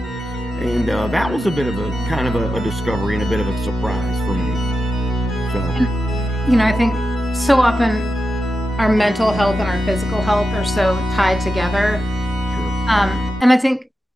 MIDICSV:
0, 0, Header, 1, 2, 480
1, 0, Start_track
1, 0, Key_signature, 5, "major"
1, 0, Tempo, 623701
1, 33, Time_signature, 4, 2, 24, 8
1, 1953, Tempo, 652884
1, 2913, Tempo, 720288
1, 3873, Tempo, 790514
1, 4353, Tempo, 853485
1, 4833, Tempo, 949367
1, 5313, Tempo, 1075269
1, 5793, Tempo, 1125704
1, 7692, End_track
2, 0, Start_track
2, 0, Title_t, "Pipe organ"
2, 0, Program_c, 0, 19
2, 26, Note_on_c, 0, 35, 87
2, 26, Note_on_c, 0, 70, 84
2, 28, Note_on_c, 0, 47, 93
2, 136, Note_off_c, 0, 70, 0
2, 145, Note_on_c, 0, 78, 106
2, 255, Note_off_c, 0, 78, 0
2, 264, Note_on_c, 0, 70, 81
2, 374, Note_off_c, 0, 70, 0
2, 393, Note_on_c, 0, 64, 76
2, 498, Note_off_c, 0, 64, 0
2, 506, Note_on_c, 0, 78, 81
2, 507, Note_on_c, 0, 58, 75
2, 614, Note_off_c, 0, 78, 0
2, 615, Note_off_c, 0, 58, 0
2, 627, Note_on_c, 0, 70, 90
2, 735, Note_off_c, 0, 70, 0
2, 750, Note_on_c, 0, 64, 84
2, 856, Note_off_c, 0, 64, 0
2, 867, Note_on_c, 0, 54, 79
2, 970, Note_off_c, 0, 35, 0
2, 970, Note_off_c, 0, 47, 0
2, 974, Note_off_c, 0, 54, 0
2, 985, Note_on_c, 0, 47, 84
2, 986, Note_on_c, 0, 35, 87
2, 986, Note_on_c, 0, 70, 77
2, 1094, Note_off_c, 0, 70, 0
2, 1106, Note_on_c, 0, 78, 82
2, 1213, Note_off_c, 0, 78, 0
2, 1227, Note_on_c, 0, 70, 92
2, 1334, Note_off_c, 0, 70, 0
2, 1352, Note_on_c, 0, 64, 86
2, 1458, Note_off_c, 0, 64, 0
2, 1475, Note_on_c, 0, 58, 83
2, 1475, Note_on_c, 0, 78, 92
2, 1580, Note_off_c, 0, 58, 0
2, 1580, Note_off_c, 0, 78, 0
2, 1596, Note_on_c, 0, 70, 100
2, 1702, Note_off_c, 0, 70, 0
2, 1717, Note_on_c, 0, 64, 89
2, 1823, Note_off_c, 0, 64, 0
2, 1838, Note_on_c, 0, 54, 89
2, 1924, Note_off_c, 0, 35, 0
2, 1924, Note_off_c, 0, 47, 0
2, 1939, Note_off_c, 0, 54, 0
2, 1957, Note_on_c, 0, 35, 106
2, 1958, Note_on_c, 0, 47, 102
2, 1959, Note_on_c, 0, 69, 90
2, 2061, Note_off_c, 0, 69, 0
2, 2072, Note_on_c, 0, 78, 126
2, 2176, Note_off_c, 0, 78, 0
2, 2190, Note_on_c, 0, 69, 94
2, 2295, Note_off_c, 0, 69, 0
2, 2308, Note_on_c, 0, 63, 86
2, 2413, Note_off_c, 0, 63, 0
2, 2427, Note_on_c, 0, 57, 89
2, 2429, Note_on_c, 0, 78, 89
2, 2533, Note_off_c, 0, 57, 0
2, 2534, Note_off_c, 0, 78, 0
2, 2540, Note_on_c, 0, 69, 106
2, 2650, Note_off_c, 0, 69, 0
2, 2661, Note_on_c, 0, 63, 94
2, 2773, Note_off_c, 0, 63, 0
2, 2782, Note_on_c, 0, 54, 96
2, 2895, Note_off_c, 0, 54, 0
2, 2909, Note_on_c, 0, 54, 85
2, 2909, Note_on_c, 0, 69, 100
2, 3013, Note_off_c, 0, 69, 0
2, 3014, Note_off_c, 0, 54, 0
2, 3025, Note_on_c, 0, 78, 105
2, 3130, Note_off_c, 0, 78, 0
2, 3142, Note_on_c, 0, 69, 105
2, 3248, Note_off_c, 0, 69, 0
2, 3262, Note_on_c, 0, 63, 93
2, 3368, Note_off_c, 0, 63, 0
2, 3381, Note_on_c, 0, 78, 109
2, 3382, Note_on_c, 0, 57, 92
2, 3488, Note_off_c, 0, 78, 0
2, 3489, Note_off_c, 0, 57, 0
2, 3501, Note_on_c, 0, 69, 105
2, 3610, Note_off_c, 0, 69, 0
2, 3625, Note_on_c, 0, 63, 99
2, 3735, Note_off_c, 0, 63, 0
2, 3744, Note_on_c, 0, 54, 105
2, 3849, Note_off_c, 0, 35, 0
2, 3849, Note_off_c, 0, 47, 0
2, 3853, Note_off_c, 0, 54, 0
2, 3876, Note_on_c, 0, 47, 114
2, 3878, Note_on_c, 0, 35, 116
2, 3878, Note_on_c, 0, 68, 101
2, 3981, Note_off_c, 0, 68, 0
2, 3994, Note_on_c, 0, 76, 127
2, 4099, Note_off_c, 0, 76, 0
2, 4111, Note_on_c, 0, 68, 111
2, 4219, Note_off_c, 0, 68, 0
2, 4228, Note_on_c, 0, 64, 90
2, 4339, Note_off_c, 0, 64, 0
2, 4354, Note_on_c, 0, 76, 103
2, 4356, Note_on_c, 0, 56, 95
2, 4458, Note_off_c, 0, 76, 0
2, 4459, Note_off_c, 0, 56, 0
2, 4471, Note_on_c, 0, 68, 104
2, 4577, Note_off_c, 0, 68, 0
2, 4591, Note_on_c, 0, 64, 107
2, 4698, Note_off_c, 0, 64, 0
2, 4713, Note_on_c, 0, 59, 91
2, 4823, Note_off_c, 0, 59, 0
2, 4837, Note_on_c, 0, 59, 86
2, 4837, Note_on_c, 0, 68, 89
2, 4938, Note_off_c, 0, 59, 0
2, 4938, Note_off_c, 0, 68, 0
2, 4950, Note_on_c, 0, 76, 90
2, 5055, Note_off_c, 0, 76, 0
2, 5069, Note_on_c, 0, 68, 91
2, 5176, Note_off_c, 0, 68, 0
2, 5193, Note_on_c, 0, 64, 93
2, 5303, Note_off_c, 0, 64, 0
2, 5318, Note_on_c, 0, 76, 88
2, 5319, Note_on_c, 0, 56, 81
2, 5419, Note_off_c, 0, 56, 0
2, 5419, Note_off_c, 0, 76, 0
2, 5434, Note_on_c, 0, 68, 90
2, 5538, Note_off_c, 0, 68, 0
2, 5553, Note_on_c, 0, 64, 84
2, 5660, Note_off_c, 0, 64, 0
2, 5675, Note_on_c, 0, 59, 78
2, 5777, Note_off_c, 0, 35, 0
2, 5777, Note_off_c, 0, 47, 0
2, 5778, Note_off_c, 0, 59, 0
2, 5797, Note_on_c, 0, 42, 71
2, 5798, Note_on_c, 0, 63, 68
2, 5799, Note_on_c, 0, 35, 87
2, 5799, Note_on_c, 0, 54, 64
2, 5799, Note_on_c, 0, 59, 67
2, 5799, Note_on_c, 0, 66, 68
2, 7635, Note_off_c, 0, 42, 0
2, 7635, Note_off_c, 0, 63, 0
2, 7636, Note_off_c, 0, 35, 0
2, 7636, Note_off_c, 0, 54, 0
2, 7637, Note_off_c, 0, 59, 0
2, 7637, Note_off_c, 0, 66, 0
2, 7692, End_track
0, 0, End_of_file